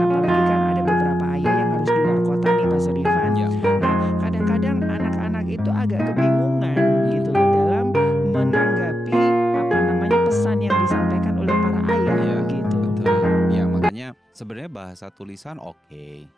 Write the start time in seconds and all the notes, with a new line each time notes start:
Already playing: A#2 F3 G#3 F4
0.10 C#4
0.24 F2 D#4
0.28 F4
0.85 F3 G#4
1.44 A#2 G#4
1.88 A#4
2.05 F3
2.46 A#4
2.63 F2
3.05 G#4
3.23 G#2
3.63 G2 A#4
3.81 F2 G#3 C4 D#4 C5
4.40 G#3
4.82 D#4
5.00 F2 C4
5.59 G#2
5.99 A#2 D#4
6.16 C3 E4
6.76 G3 E4
7.34 G2 G4
7.94 C#3 A#4
8.35 C3
8.53 A#2 A#3 C#4 G#4
9.12 A#3 F4
9.54 C#4
9.71 F2 G#4
10.11 A#4
10.31 G#2
10.70 G2 C5
10.90 F2 G#3 D#4 F4
11.48 G#3 C5
11.89 A#4
12.06 A#2 F3 G#3 C#4
12.64 G#2
13.05 G2 A#4
13.22 F2 F3 G#3 D#4
13.82 F3 G#4